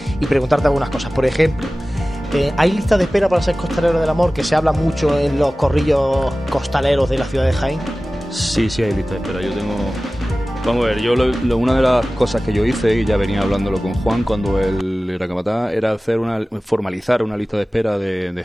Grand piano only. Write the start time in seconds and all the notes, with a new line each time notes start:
Already playing: G3 D4 A4 A#4 F5
0.56 G3 D4 A4 A#4
0.61 F5
1.08 G3 D4 A4 A#4
1.13 F5
1.95 G3 D4 A4 A#4
2.00 F5
2.47 G3 D4 A4 A#4
2.52 F5
3.34 G3 D4 A4 A#4
3.39 F5
3.86 G3 D4 A4 A#4
3.91 F5
4.72 C4 G4 A#4 D5
4.78 E5
5.24 C4 G4 A#4 D5
5.29 E5
6.11 C4 G4 A#4 D5
6.16 E5
6.63 C4 G4 A#4 D5
6.68 E5
7.50 F3 C4 D#4 G4
7.54 A4 D5
8.02 F3 C4 D#4 G4
8.06 A4 D5
8.88 F3 C4 D#4 G4
8.92 A4 D5
9.40 F3 C4 D#4 G4
9.45 A4 D5
10.27 G3 D4 A4 A#4
10.32 F5
10.79 G3 D4 A4 A#4
10.84 F5
11.66 G3 D4 A4 A#4
11.71 F5
12.18 G3 D4 A4 A#4
12.23 F5
13.04 G3 D4 A4 A#4
13.10 F5
13.57 G3 D4 A4 A#4
13.62 F5
14.44 G3 D4 A4 A#4
14.49 F5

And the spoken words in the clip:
y preguntarte algunas cosas. Por ejemplo, eh, ¿hay listas de espera para ser costalero del amor que se habla mucho en los corrillos costaleros de la ciudad de Jaén? Sí, sí hay listas de espera. Yo tengo Vamos a ver, yo una de las cosas que yo hice, y ya venía hablándolo con Juan cuando él era capataz, era hacer una, formalizar una lista de espera de,